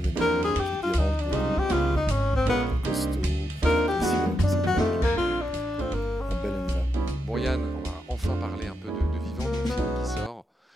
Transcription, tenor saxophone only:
0.20 0.42 A#4 medium
0.44 0.61 G#4 medium
0.60 0.82 G4 medium
0.83 1.00 F4 medium
0.98 1.22 D#4 medium
1.21 1.37 D4 medium
1.35 1.60 D#4 medium
1.59 1.74 G4 loud
1.72 1.96 F4 medium
1.96 2.13 D#4 medium
2.11 2.35 C#4 medium
2.36 2.47 C4 medium
2.49 2.64 B3 medium
3.65 3.87 A#4 medium
3.88 4.05 G4 medium
4.04 4.27 F#4 medium
4.27 4.43 B3 medium
4.43 4.66 D4 medium
4.67 4.78 F#4 loud
4.80 5.02 A3 medium
5.03 5.15 A#3 medium
5.17 5.43 F4 medium
5.41 5.82 D4 medium
5.81 5.95 C4 medium
5.94 6.22 A#3 medium
6.20 6.96 C#4 medium
9.44 9.66 A#3 medium
9.69 10.08 B3 medium
10.07 10.26 F#4 medium

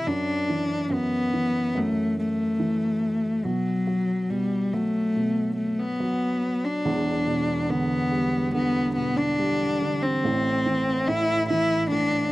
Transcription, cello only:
0.07 0.94 D4 medium
0.92 1.79 B3 medium
1.77 2.18 A3 medium
2.19 3.46 A3 medium
3.45 4.31 F#3 medium
4.30 4.74 G3 medium
4.73 5.56 A3 medium
5.57 5.81 A3 medium
5.79 6.66 B3 medium
6.64 7.72 D4 medium
7.70 8.54 B3 medium
8.55 8.94 B3 medium
8.96 9.18 B3 medium
9.16 10.04 D4 medium
10.02 11.09 C4 medium
11.08 11.49 E4 loud
11.50 11.89 E4 medium
11.91 12.31 D4 medium

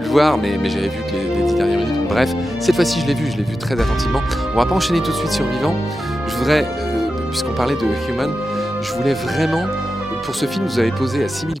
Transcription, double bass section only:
0.03 1.25 D#2 medium
1.25 1.65 D2 medium
1.66 2.06 D#2 medium
2.07 2.50 F1 medium
2.49 3.57 A#1 medium
3.78 4.11 C2 medium
4.15 4.48 C2 medium
4.52 4.85 C2 medium
4.89 5.21 G#1 medium
5.26 5.59 G#1 medium
5.62 5.95 G#1 medium
5.99 6.32 D2 medium
6.36 6.68 D2 medium
6.73 7.05 D2 medium
7.09 7.41 D#2 medium
7.46 7.78 D#2 medium
7.82 8.14 D#2 medium
8.19 8.87 G#1 medium
8.92 9.28 F1 medium
9.27 10.38 G1 medium
10.38 10.72 G#1 medium
10.74 11.51 G1 medium

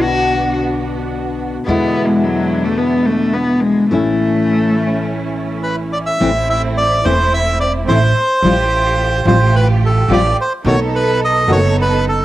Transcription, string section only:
0.00 1.57 B3 medium
0.00 1.56 D4 medium
0.00 1.57 F#4 medium
1.67 3.80 G#3 medium
1.67 3.80 D4 medium
1.67 3.80 E4 medium
3.92 6.08 A3 medium
3.92 6.08 C#4 medium
3.92 6.08 E4 medium
6.20 7.00 A3 medium
6.20 7.00 C4 medium
6.20 7.00 E4 medium
7.03 7.83 A3 medium
7.03 7.83 C4 medium
7.03 7.84 E4 medium
7.88 8.11 A3 medium
7.88 8.11 C4 medium
7.88 8.11 E4 medium
8.42 9.22 A3 medium
8.42 9.22 F4 medium
8.42 9.22 G4 medium
9.26 10.05 A3 medium
9.26 10.05 F4 medium
9.26 10.05 G4 loud
10.09 10.33 A3 medium
10.09 10.33 F4 medium
10.09 10.33 G4 loud
10.64 11.44 B3 medium
10.64 11.44 D#4 medium
10.64 11.44 A4 loud
11.48 12.24 B3 medium
11.48 12.24 D#4 medium
11.48 12.24 A4 loud

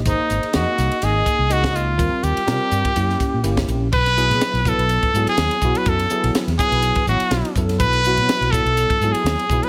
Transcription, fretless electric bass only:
0.05 0.16 G#1 medium
0.30 0.40 G#1 medium
0.55 0.65 F2 medium
0.78 0.88 C2 medium
1.02 1.21 G#1 loud
1.39 1.50 C2 medium
1.50 1.99 C#2 medium
1.99 2.09 D#2 medium
2.13 muted fretless electric bass stroke soft
2.23 2.33 D#2 medium
2.47 2.58 C3 medium
2.71 2.82 G2 medium
2.96 3.15 F#2 medium
3.34 3.42 A#2 medium
3.44 3.66 G1 medium
3.68 3.90 A#1 medium
3.92 4.31 B1 medium
4.29 4.38 B2 medium
4.40 muted fretless electric bass stroke soft
4.53 4.72 B1 medium
4.78 4.97 B1 medium
5.14 5.24 G#2 medium
5.26 muted fretless electric bass stroke soft
5.37 5.48 D#2 medium
5.62 5.72 B1 medium
5.86 6.05 F#2 medium
6.23 6.32 B1 medium
6.47 6.56 E2 medium
6.71 6.90 B1 medium
7.07 7.17 A1 medium
7.20 muted fretless electric bass stroke soft
7.31 7.41 B1 medium
7.55 7.82 F#2 medium
7.80 8.18 B1 medium
8.17 8.25 B2 medium
8.28 muted fretless electric bass stroke soft
8.41 8.60 B1 medium
8.65 8.84 B1 medium
9.01 9.11 G#2 medium
9.14 muted fretless electric bass stroke soft
9.24 9.35 D#2 medium
9.49 9.60 B1 medium

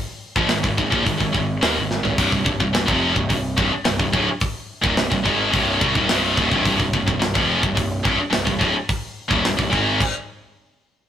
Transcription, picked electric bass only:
0.36 0.49 A#1 medium
0.52 0.63 G#1 medium
0.64 0.77 G#1 medium
0.79 0.92 G#1 medium
0.93 1.06 A#1 loud
1.07 1.20 G#1 medium
1.21 1.34 G#1 medium
1.35 1.61 G#1 medium
1.64 1.76 D#2 medium
1.78 2.03 G#1 medium
2.05 2.18 G#1 medium
2.19 2.32 C1 loud
2.33 2.46 C1 medium
2.47 2.59 C1 medium
2.60 2.73 C1 medium
2.75 2.88 C1 medium
2.89 3.15 F1 medium
3.17 3.29 C1 medium
3.31 3.56 C1 medium
3.58 3.71 C1 loud
3.74 muted picked electric bass stroke soft
3.88 4.00 C1 medium
4.00 4.13 C1 medium
4.14 4.27 D1 loud
4.84 4.97 D#1 medium
4.99 5.11 C1 medium
5.12 5.25 C1 medium
5.26 5.52 G#1 medium
5.54 5.80 C1 medium
5.81 5.95 C2 loud
5.96 6.09 D#1 medium
6.10 6.36 C1 medium
6.38 6.51 D#1 loud
6.52 6.65 C1 loud
6.66 6.79 C1 loud
6.80 6.93 C1 medium
6.94 7.07 C1 medium
7.08 7.21 C1 medium
7.24 7.35 C1 medium
7.36 7.62 F1 loud
7.64 7.76 C1 medium
7.78 8.03 C1 medium
8.05 8.18 C1 medium
8.22 muted picked electric bass stroke soft
8.35 8.46 C1 medium
8.47 8.60 C1 medium
8.62 8.75 D1 loud
9.31 9.44 D#1 medium
9.46 9.58 C1 medium
9.59 9.72 C1 medium
9.73 9.99 G#1 medium

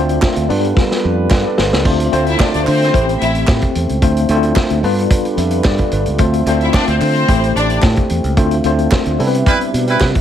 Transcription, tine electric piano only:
0.00 0.49 A3 medium
0.00 0.49 C4 medium
0.00 0.48 D4 medium
0.00 0.49 F4 medium
0.00 0.50 C5 medium
0.49 1.36 G3 loud
0.49 1.37 B3 loud
0.49 1.31 D4 medium
0.49 1.31 F4 medium
0.49 1.31 B4 loud
1.31 1.45 B4 medium
1.31 1.45 F5 medium
1.46 1.58 A4 medium
1.46 1.58 D5 medium
1.58 1.72 F4 medium
1.58 1.72 B4 medium
1.73 1.85 D4 medium
1.73 1.98 G4 medium
1.85 2.04 A3 medium
1.85 2.04 C4 medium
1.85 2.04 D4 medium
1.85 2.04 F4 medium
1.85 2.04 C5 loud
2.12 2.85 A3 medium
2.12 2.85 C4 medium
2.12 2.86 D4 medium
2.12 2.86 F4 medium
2.12 2.86 C5 loud
2.93 3.81 A3 medium
2.93 3.81 C4 medium
2.93 3.81 E4 medium
2.93 3.81 G4 medium
2.93 3.82 C5 medium
4.02 4.21 A3 medium
4.02 4.21 C4 medium
4.02 4.21 D4 medium
4.02 4.21 F4 medium
4.02 4.22 C5 medium
4.30 4.84 A3 medium
4.30 4.84 C4 medium
4.30 4.83 D4 medium
4.30 4.37 E4 medium
4.30 4.85 C5 loud
4.37 4.83 F4 medium
4.83 5.71 G3 medium
4.83 5.71 B3 medium
4.83 5.71 D4 medium
4.83 5.71 F4 medium
4.83 5.71 B4 loud
5.38 5.63 E5 medium
5.66 5.91 D5 medium
5.93 6.18 B4 medium
6.19 6.38 A3 medium
6.19 6.38 C4 medium
6.19 6.39 D4 medium
6.19 6.39 F4 medium
6.19 6.39 C5 medium
6.47 7.20 A3 medium
6.47 7.21 C4 medium
6.47 7.21 D4 medium
6.47 7.21 F4 medium
6.47 7.21 C5 loud
7.28 8.16 A3 medium
7.28 8.16 C4 medium
7.28 8.16 E4 medium
7.28 8.16 G4 medium
7.28 8.16 C5 loud
8.38 8.56 A3 medium
8.38 8.56 C4 medium
8.38 8.57 D4 medium
8.38 8.57 F4 medium
8.38 8.57 C5 loud
8.65 9.19 A3 medium
8.65 9.19 C4 medium
8.65 9.20 D4 medium
8.65 9.20 F4 medium
8.65 9.20 C5 loud
9.19 10.06 G3 loud
9.19 10.07 B3 medium
9.19 10.07 C4 medium
9.19 10.07 E4 medium
9.19 9.26 A4 medium
9.27 10.11 B4 loud

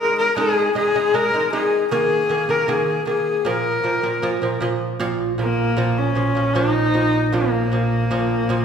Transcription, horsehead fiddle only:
0.00 0.18 A#4 loud
0.18 0.36 A#4 medium
0.37 0.73 G#4 loud
0.76 1.16 G#4 loud
1.14 1.52 A#4 loud
1.52 1.88 G#4 medium
1.91 2.52 G#4 loud
2.50 2.71 A#4 medium
2.69 3.07 G#4 medium
3.07 3.48 G#4 medium
3.46 4.62 A#4 medium
5.40 5.99 A#3 medium
5.98 6.55 C#4 medium
6.54 7.35 D#4 loud
7.33 8.64 A#3 medium

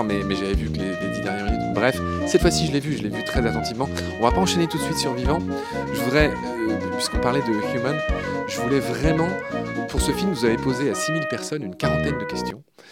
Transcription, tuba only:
0.05 0.31 D2 medium
0.53 0.79 D#2 loud
1.00 1.26 A#1 medium
1.47 1.73 A#1 loud
1.93 2.20 F2 medium
2.40 2.67 D#2 loud
2.86 3.13 A#1 medium
3.34 3.60 D#2 loud
3.82 4.08 F2 loud
4.29 4.55 F#2 loud
4.76 5.02 C#2 medium
5.23 5.49 F#2 loud
5.71 5.97 C#2 medium
6.18 6.45 B1 loud
6.66 6.92 F#2 medium
7.12 7.39 B1 loud
7.61 7.87 G1 medium
8.08 8.34 F#1 medium
8.57 8.82 C#2 medium
9.02 9.28 F#1 loud
9.50 9.76 A#1 medium
9.96 10.22 B1 loud
10.44 10.70 C#2 medium
11.83 12.10 D#2 loud
12.31 12.50 B1 loud

